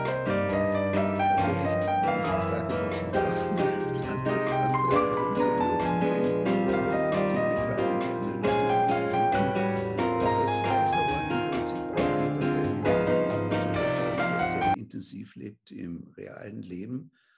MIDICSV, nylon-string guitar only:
0, 0, Header, 1, 2, 480
1, 0, Start_track
1, 0, Key_signature, -3, "minor"
1, 0, Tempo, 441826
1, 1492, Time_signature, 4, 2, 24, 8
1, 16017, End_track
2, 0, Start_track
2, 0, Title_t, "Nylon-string guitar"
2, 0, Program_c, 0, 24
2, 0, Note_on_c, 0, 48, 52
2, 276, Note_on_c, 0, 55, 61
2, 283, Note_on_c, 0, 58, 59
2, 287, Note_on_c, 0, 63, 63
2, 504, Note_off_c, 0, 48, 0
2, 527, Note_on_c, 0, 43, 56
2, 968, Note_off_c, 0, 55, 0
2, 968, Note_off_c, 0, 58, 0
2, 971, Note_off_c, 0, 63, 0
2, 1009, Note_on_c, 0, 55, 53
2, 1014, Note_on_c, 0, 58, 49
2, 1021, Note_on_c, 0, 63, 61
2, 1320, Note_off_c, 0, 55, 0
2, 1320, Note_off_c, 0, 58, 0
2, 1326, Note_off_c, 0, 63, 0
2, 1467, Note_off_c, 0, 43, 0
2, 1487, Note_on_c, 0, 53, 54
2, 1493, Note_on_c, 0, 43, 53
2, 1497, Note_on_c, 0, 58, 51
2, 1499, Note_on_c, 0, 61, 59
2, 1967, Note_off_c, 0, 53, 0
2, 1970, Note_off_c, 0, 58, 0
2, 1973, Note_off_c, 0, 61, 0
2, 2203, Note_on_c, 0, 52, 62
2, 2209, Note_on_c, 0, 58, 61
2, 2430, Note_off_c, 0, 43, 0
2, 2450, Note_on_c, 0, 42, 59
2, 2890, Note_off_c, 0, 52, 0
2, 2893, Note_off_c, 0, 58, 0
2, 2933, Note_on_c, 0, 52, 54
2, 2937, Note_on_c, 0, 58, 51
2, 2940, Note_on_c, 0, 63, 62
2, 3376, Note_off_c, 0, 52, 0
2, 3377, Note_off_c, 0, 58, 0
2, 3379, Note_off_c, 0, 63, 0
2, 3389, Note_off_c, 0, 42, 0
2, 3408, Note_on_c, 0, 53, 55
2, 3412, Note_on_c, 0, 56, 55
2, 3413, Note_on_c, 0, 63, 58
2, 3417, Note_on_c, 0, 67, 59
2, 3854, Note_off_c, 0, 63, 0
2, 3855, Note_off_c, 0, 56, 0
2, 3858, Note_off_c, 0, 67, 0
2, 3892, Note_on_c, 0, 56, 55
2, 3900, Note_on_c, 0, 63, 58
2, 3905, Note_on_c, 0, 67, 66
2, 4348, Note_off_c, 0, 53, 0
2, 4370, Note_off_c, 0, 56, 0
2, 4374, Note_off_c, 0, 63, 0
2, 4375, Note_off_c, 0, 67, 0
2, 4384, Note_on_c, 0, 48, 59
2, 4620, Note_on_c, 0, 56, 62
2, 4625, Note_on_c, 0, 63, 62
2, 4630, Note_on_c, 0, 67, 64
2, 5299, Note_off_c, 0, 56, 0
2, 5300, Note_off_c, 0, 63, 0
2, 5304, Note_off_c, 0, 67, 0
2, 5315, Note_off_c, 0, 48, 0
2, 5332, Note_on_c, 0, 46, 57
2, 5335, Note_on_c, 0, 56, 50
2, 5339, Note_on_c, 0, 59, 55
2, 5343, Note_on_c, 0, 62, 67
2, 5776, Note_off_c, 0, 56, 0
2, 5778, Note_off_c, 0, 59, 0
2, 5780, Note_off_c, 0, 62, 0
2, 5814, Note_on_c, 0, 56, 51
2, 5820, Note_on_c, 0, 59, 60
2, 5827, Note_on_c, 0, 62, 60
2, 6269, Note_off_c, 0, 46, 0
2, 6298, Note_on_c, 0, 53, 56
2, 6496, Note_off_c, 0, 56, 0
2, 6497, Note_off_c, 0, 59, 0
2, 6502, Note_off_c, 0, 62, 0
2, 6530, Note_on_c, 0, 56, 61
2, 6531, Note_on_c, 0, 59, 57
2, 6537, Note_on_c, 0, 62, 63
2, 6973, Note_off_c, 0, 56, 0
2, 6973, Note_off_c, 0, 59, 0
2, 6977, Note_off_c, 0, 62, 0
2, 7010, Note_on_c, 0, 55, 62
2, 7015, Note_on_c, 0, 60, 53
2, 7017, Note_on_c, 0, 65, 67
2, 7231, Note_off_c, 0, 53, 0
2, 7253, Note_on_c, 0, 51, 56
2, 7693, Note_off_c, 0, 55, 0
2, 7694, Note_off_c, 0, 60, 0
2, 7694, Note_off_c, 0, 65, 0
2, 7738, Note_on_c, 0, 55, 53
2, 7743, Note_on_c, 0, 60, 50
2, 7748, Note_on_c, 0, 65, 59
2, 8188, Note_off_c, 0, 51, 0
2, 8213, Note_on_c, 0, 46, 57
2, 8416, Note_off_c, 0, 55, 0
2, 8419, Note_off_c, 0, 60, 0
2, 8420, Note_off_c, 0, 65, 0
2, 8446, Note_on_c, 0, 55, 64
2, 8451, Note_on_c, 0, 60, 55
2, 8456, Note_on_c, 0, 65, 69
2, 9129, Note_off_c, 0, 55, 0
2, 9132, Note_off_c, 0, 60, 0
2, 9133, Note_off_c, 0, 65, 0
2, 9143, Note_off_c, 0, 46, 0
2, 9155, Note_on_c, 0, 46, 53
2, 9162, Note_on_c, 0, 56, 56
2, 9162, Note_on_c, 0, 61, 56
2, 9166, Note_on_c, 0, 65, 64
2, 9606, Note_off_c, 0, 56, 0
2, 9608, Note_off_c, 0, 61, 0
2, 9608, Note_off_c, 0, 65, 0
2, 9650, Note_on_c, 0, 56, 56
2, 9656, Note_on_c, 0, 61, 57
2, 9657, Note_on_c, 0, 65, 66
2, 10098, Note_off_c, 0, 46, 0
2, 10110, Note_off_c, 0, 56, 0
2, 10112, Note_off_c, 0, 61, 0
2, 10114, Note_off_c, 0, 65, 0
2, 10126, Note_on_c, 0, 45, 59
2, 10128, Note_on_c, 0, 55, 55
2, 10133, Note_on_c, 0, 61, 58
2, 10134, Note_on_c, 0, 66, 64
2, 10269, Note_off_c, 0, 55, 0
2, 10272, Note_off_c, 0, 61, 0
2, 10272, Note_off_c, 0, 66, 0
2, 10374, Note_on_c, 0, 55, 60
2, 10381, Note_on_c, 0, 61, 60
2, 10388, Note_on_c, 0, 66, 70
2, 10814, Note_off_c, 0, 55, 0
2, 10814, Note_off_c, 0, 61, 0
2, 10816, Note_off_c, 0, 66, 0
2, 10837, Note_on_c, 0, 60, 68
2, 10845, Note_on_c, 0, 65, 68
2, 10849, Note_on_c, 0, 70, 71
2, 11063, Note_off_c, 0, 45, 0
2, 11097, Note_on_c, 0, 56, 56
2, 11524, Note_off_c, 0, 60, 0
2, 11526, Note_off_c, 0, 65, 0
2, 11529, Note_off_c, 0, 70, 0
2, 11566, Note_on_c, 0, 60, 64
2, 11570, Note_on_c, 0, 65, 61
2, 11571, Note_on_c, 0, 70, 70
2, 12027, Note_off_c, 0, 56, 0
2, 12034, Note_on_c, 0, 51, 61
2, 12043, Note_off_c, 0, 60, 0
2, 12044, Note_off_c, 0, 65, 0
2, 12046, Note_off_c, 0, 70, 0
2, 12271, Note_on_c, 0, 60, 60
2, 12277, Note_on_c, 0, 65, 61
2, 12286, Note_on_c, 0, 70, 71
2, 12959, Note_off_c, 0, 60, 0
2, 12962, Note_off_c, 0, 65, 0
2, 12967, Note_off_c, 0, 70, 0
2, 12975, Note_off_c, 0, 51, 0
2, 13005, Note_on_c, 0, 50, 58
2, 13009, Note_on_c, 0, 56, 56
2, 13010, Note_on_c, 0, 60, 59
2, 13015, Note_on_c, 0, 65, 63
2, 13315, Note_off_c, 0, 56, 0
2, 13316, Note_off_c, 0, 60, 0
2, 13319, Note_off_c, 0, 65, 0
2, 13482, Note_on_c, 0, 56, 63
2, 13487, Note_on_c, 0, 60, 61
2, 13493, Note_on_c, 0, 65, 65
2, 13806, Note_off_c, 0, 56, 0
2, 13809, Note_off_c, 0, 60, 0
2, 13811, Note_off_c, 0, 65, 0
2, 13941, Note_off_c, 0, 50, 0
2, 13956, Note_on_c, 0, 49, 64
2, 13957, Note_on_c, 0, 53, 61
2, 13961, Note_on_c, 0, 59, 61
2, 13968, Note_on_c, 0, 63, 60
2, 14162, Note_off_c, 0, 53, 0
2, 14165, Note_off_c, 0, 59, 0
2, 14167, Note_off_c, 0, 63, 0
2, 14191, Note_on_c, 0, 53, 66
2, 14199, Note_on_c, 0, 63, 70
2, 14200, Note_on_c, 0, 59, 62
2, 14640, Note_off_c, 0, 53, 0
2, 14642, Note_off_c, 0, 59, 0
2, 14644, Note_off_c, 0, 63, 0
2, 14670, Note_on_c, 0, 53, 64
2, 14678, Note_on_c, 0, 63, 80
2, 14679, Note_on_c, 0, 58, 68
2, 14898, Note_off_c, 0, 49, 0
2, 14915, Note_on_c, 0, 48, 52
2, 15360, Note_off_c, 0, 53, 0
2, 15362, Note_off_c, 0, 58, 0
2, 15364, Note_off_c, 0, 63, 0
2, 15400, Note_on_c, 0, 53, 54
2, 15405, Note_on_c, 0, 58, 54
2, 15411, Note_on_c, 0, 63, 56
2, 15857, Note_off_c, 0, 48, 0
2, 15884, Note_on_c, 0, 43, 54
2, 16017, Note_off_c, 0, 43, 0
2, 16017, Note_off_c, 0, 53, 0
2, 16017, Note_off_c, 0, 58, 0
2, 16017, Note_off_c, 0, 63, 0
2, 16017, End_track
0, 0, End_of_file